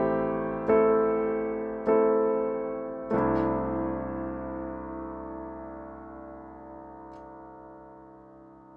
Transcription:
0.00 3.09 A1 medium
0.00 3.10 A2 medium
0.00 0.68 A3 medium
0.00 0.68 C4 medium
0.00 0.69 E4 medium
0.00 3.15 G4 medium
0.68 1.82 A3 medium
0.68 1.82 C4 medium
0.68 1.82 E4 medium
0.68 1.82 A4 medium
1.87 3.06 A3 medium
1.87 3.07 C4 soft
1.87 3.07 E4 medium
1.87 3.07 A4 medium
3.11 7.09 C2 medium
3.11 7.07 A3 medium
3.11 7.09 C4 soft
3.11 7.10 D4 soft
3.16 7.12 E4 medium

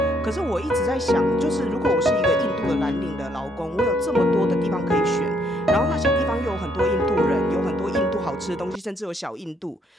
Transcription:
0.00 2.61 D#2 medium
0.00 0.71 C#5 medium
0.00 2.06 D#5 medium
0.70 1.09 B4 medium
1.08 2.60 F#3 soft
1.08 2.60 A#3 soft
1.08 2.61 C#4 soft
1.08 1.87 A#4 medium
1.85 2.05 B4 medium
2.06 2.25 D#5 medium
2.24 3.78 C#5 medium
2.63 5.64 C#2 medium
3.79 4.17 B4 medium
4.15 5.64 F3 soft
4.15 5.65 A#3 soft
4.15 5.64 C#4 soft
4.15 4.92 A#4 medium
4.90 5.68 G#4 medium
5.68 8.72 D#2 medium
5.68 6.06 D#5 loud
6.05 6.81 C#5 loud
6.79 7.00 B4 medium
7.00 7.20 G#4 medium
7.17 8.71 F#3 soft
7.17 8.72 A#3 soft
7.17 8.72 C#4 soft
7.17 7.96 A#4 medium
7.95 8.75 C#5 medium

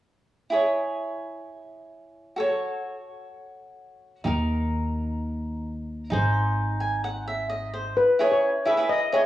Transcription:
0.50 2.34 E4 medium
0.50 2.35 G#4 medium
0.50 2.35 C#5 medium
2.36 4.20 F#4 medium
2.36 4.21 A4 soft
2.36 4.22 C#5 medium
4.24 6.08 D#2 medium
4.24 6.07 D#4 medium
4.24 6.09 A#4 medium
6.10 7.94 G#1 medium
6.10 7.93 D#4 medium
6.10 7.94 G#4 medium
6.10 7.72 C5 medium
6.80 7.02 G#5 medium
7.04 7.26 F#5 medium
7.27 7.49 E5 medium
7.50 7.72 D#5 medium
7.74 7.96 C5 medium
7.97 8.33 B4 medium
8.19 8.48 E4 medium
8.19 8.48 G#4 medium
8.19 8.49 C#5 medium
8.32 8.64 C#5 medium
8.65 8.73 E4 medium
8.65 8.74 G#4 medium
8.65 8.74 B4 medium
8.65 8.91 E5 medium
8.77 8.99 E4 medium
8.77 8.99 G#4 medium
8.77 9.00 B4 medium
8.89 9.14 D#5 loud
9.12 9.20 E4 medium
9.12 9.21 G#4 medium
9.12 9.25 C#5 medium
9.12 9.21 D#5 medium

